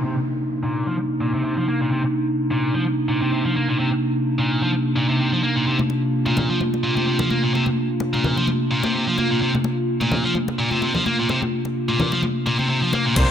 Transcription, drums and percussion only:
5.79 high conga
5.90 muted conga
6.26 high conga
6.37 muted conga, low conga
6.61 high conga
6.74 muted conga
6.97 high conga
7.19 muted conga, low conga
7.30 high conga
7.55 muted conga
7.66 high conga
8.00 muted conga
8.14 high conga
8.24 low conga
8.37 muted conga
8.47 high conga
8.83 muted conga, high conga
9.18 muted conga, high conga
9.55 high conga
9.64 muted conga
10.01 muted conga, high conga
10.12 low conga
10.35 high conga
10.48 muted conga
10.71 high conga
10.82 muted conga
10.94 low conga
11.06 high conga
11.29 muted conga
11.42 high conga
11.65 muted conga
11.88 high conga
12.00 low conga
12.12 muted conga
12.23 high conga
12.46 muted conga
12.59 high conga
12.93 muted conga, high conga
13.16 kick, closed hi-hat, crash, shaker

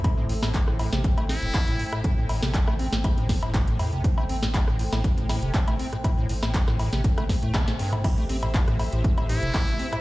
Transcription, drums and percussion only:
0.04 kick, closed hi-hat, cowbell
0.29 open hi-hat
0.43 snare, cowbell
0.54 kick, clap, closed hi-hat
0.68 cross-stick
0.79 open hi-hat, cowbell
0.93 snare, closed hi-hat
1.04 kick, closed hi-hat
1.18 closed hi-hat, cowbell
1.29 snare, open hi-hat
1.43 closed hi-hat
1.54 kick, clap, closed hi-hat, cowbell
1.68 closed hi-hat
1.79 open hi-hat
1.93 cross-stick, closed hi-hat, cowbell
2.04 kick, closed hi-hat
2.29 open hi-hat, cowbell
2.43 snare
2.54 kick, clap, closed hi-hat
2.68 cross-stick, cowbell
2.79 open hi-hat
2.93 snare, closed hi-hat
3.04 kick, closed hi-hat, cowbell
3.18 closed hi-hat
3.29 kick, snare, open hi-hat
3.43 closed hi-hat, cowbell
3.54 kick, clap, closed hi-hat
3.68 closed hi-hat
3.79 open hi-hat, cowbell
3.93 closed hi-hat
4.04 kick, closed hi-hat
4.18 cowbell
4.29 open hi-hat
4.43 snare
4.54 kick, clap, closed hi-hat, cowbell
4.68 cross-stick
4.79 open hi-hat
4.93 snare, closed hi-hat, cowbell
5.04 kick, closed hi-hat
5.18 closed hi-hat
5.29 snare, open hi-hat, cowbell
5.43 closed hi-hat
5.54 kick, clap, closed hi-hat
5.68 closed hi-hat, cowbell
5.79 open hi-hat
5.93 cross-stick, closed hi-hat
6.04 kick, closed hi-hat, cowbell
6.29 open hi-hat
6.43 snare, cowbell
6.54 kick, clap, closed hi-hat
6.68 cross-stick, snare
6.79 open hi-hat, cowbell
6.93 snare, closed hi-hat
7.04 kick, closed hi-hat
7.18 cross-stick, closed hi-hat, cowbell
7.29 kick, snare, open hi-hat
7.43 closed hi-hat
7.54 kick, snare, clap, closed hi-hat, cowbell
7.68 snare, closed hi-hat
7.79 open hi-hat
7.93 closed hi-hat, mid tom, cowbell
8.04 kick, closed hi-hat, cowbell, crash
8.18 closed hi-hat
8.29 open hi-hat
8.43 closed hi-hat, cowbell
8.54 kick, clap, closed hi-hat
8.68 cross-stick, closed hi-hat
8.79 open hi-hat, cowbell
8.93 closed hi-hat
9.04 kick, closed hi-hat
9.18 closed hi-hat, cowbell
9.29 open hi-hat
9.43 closed hi-hat
9.54 kick, clap, closed hi-hat, cowbell
9.68 closed hi-hat
9.79 open hi-hat
9.93 cross-stick, closed hi-hat, cowbell

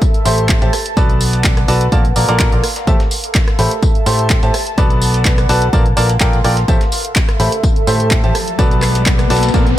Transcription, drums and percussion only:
0.02 kick, closed hi-hat, tambourine
0.14 closed hi-hat
0.25 snare, open hi-hat, tambourine
0.38 closed hi-hat
0.49 kick, snare, clap, closed hi-hat, tambourine
0.62 closed hi-hat
0.73 cross-stick, open hi-hat, tambourine
0.86 closed hi-hat
0.97 kick, closed hi-hat, tambourine
1.10 closed hi-hat
1.21 open hi-hat, tambourine
1.33 closed hi-hat
1.44 kick, snare, clap, closed hi-hat, tambourine
1.57 cross-stick, closed hi-hat
1.68 open hi-hat, tambourine
1.81 closed hi-hat
1.92 kick, closed hi-hat, tambourine
2.05 closed hi-hat
2.16 open hi-hat, tambourine
2.29 closed hi-hat
2.40 kick, snare, clap, closed hi-hat, tambourine
2.52 closed hi-hat
2.64 cross-stick, open hi-hat, tambourine
2.76 snare, closed hi-hat
2.87 kick, closed hi-hat, tambourine
3.00 snare, closed hi-hat
3.11 open hi-hat, tambourine
3.24 closed hi-hat
3.35 kick, snare, clap, closed hi-hat, tambourine
3.48 cross-stick, snare, closed hi-hat
3.59 open hi-hat, tambourine
3.71 closed hi-hat
3.83 kick, closed hi-hat, tambourine
3.95 closed hi-hat
4.06 snare, open hi-hat, tambourine
4.19 closed hi-hat
4.30 kick, snare, clap, closed hi-hat, tambourine
4.43 closed hi-hat
4.54 cross-stick, open hi-hat, tambourine
4.67 closed hi-hat
4.78 kick, closed hi-hat, tambourine
4.90 closed hi-hat
5.02 open hi-hat, tambourine
5.14 closed hi-hat
5.25 kick, snare, clap, closed hi-hat, tambourine
5.38 cross-stick, closed hi-hat
5.49 open hi-hat, tambourine
5.62 closed hi-hat
5.73 kick, closed hi-hat, tambourine
5.86 closed hi-hat
5.97 open hi-hat, tambourine
6.09 closed hi-hat
6.21 kick, snare, clap, closed hi-hat, tambourine
6.33 closed hi-hat
6.44 cross-stick, open hi-hat, tambourine
6.57 snare, closed hi-hat
6.68 kick, closed hi-hat, tambourine
6.81 snare, closed hi-hat
6.92 open hi-hat, tambourine
7.05 closed hi-hat
7.16 kick, snare, clap, closed hi-hat, tambourine
7.29 cross-stick, snare, closed hi-hat
7.40 open hi-hat, tambourine
7.52 closed hi-hat
7.63 kick, closed hi-hat, tambourine
7.76 closed hi-hat
7.87 open hi-hat, tambourine
8.00 closed hi-hat
8.11 kick, snare, clap, closed hi-hat, tambourine
8.24 closed hi-hat
8.35 cross-stick, open hi-hat, tambourine
8.48 closed hi-hat
8.59 kick, closed hi-hat, tambourine
8.71 closed hi-hat
8.82 cross-stick, clap, open hi-hat, tambourine
8.95 closed hi-hat
9.06 kick, snare, clap, closed hi-hat, tambourine
9.19 cross-stick, closed hi-hat
9.30 snare, open hi-hat, tambourine
9.37 snare, tambourine
9.43 snare, closed hi-hat, tambourine
9.48 snare, tambourine
9.54 kick, closed hi-hat, tambourine
9.67 closed hi-hat

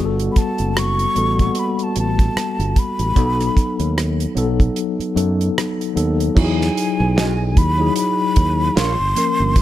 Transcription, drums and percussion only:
0.20 closed hi-hat
0.36 kick, closed hi-hat
0.58 closed hi-hat
0.77 cross-stick, closed hi-hat
0.99 closed hi-hat
1.16 closed hi-hat
1.39 kick, closed hi-hat
1.55 closed hi-hat
1.79 closed hi-hat
1.96 closed hi-hat
2.19 kick, closed hi-hat
2.37 cross-stick, closed hi-hat
2.60 closed hi-hat
2.76 kick, closed hi-hat
2.99 closed hi-hat
3.16 kick, closed hi-hat
3.40 cross-stick, closed hi-hat
3.57 kick, closed hi-hat
3.80 closed hi-hat
3.98 cross-stick, closed hi-hat
4.20 closed hi-hat
4.37 closed hi-hat
4.60 kick, closed hi-hat
4.76 closed hi-hat
5.00 closed hi-hat
5.17 closed hi-hat
5.41 closed hi-hat
5.58 cross-stick, closed hi-hat
5.81 closed hi-hat
5.97 closed hi-hat
6.20 closed hi-hat
6.37 kick, crash
6.61 snare
6.77 closed hi-hat
7.18 snare, closed hi-hat
7.57 kick, closed hi-hat
7.96 closed hi-hat
8.36 kick, closed hi-hat
8.77 snare, closed hi-hat
9.16 closed hi-hat
9.56 kick, closed hi-hat

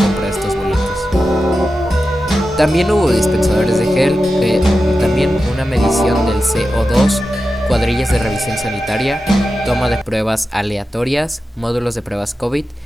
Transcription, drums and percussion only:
0.35 ride
0.73 kick, snare, ride
1.12 kick, ride
1.52 ride
1.90 ride
2.28 snare, ride
2.67 ride
3.06 ride
3.44 kick, ride
3.83 ride
4.23 ride
4.62 snare, ride
4.99 ride
5.38 kick, snare, ride
5.77 kick, ride
6.15 ride
6.55 ride
6.94 snare, ride
7.33 ride
7.71 kick, ride
8.10 kick, ride
8.50 ride
8.87 ride
9.26 snare, ride
9.65 ride

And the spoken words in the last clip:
compra de estos boletos. También hubo dispensadores de gel que, también una medición del CO2, cuadrillas de revisión sanitaria, toma de pruebas aleatorias, módulos de pruebas COVID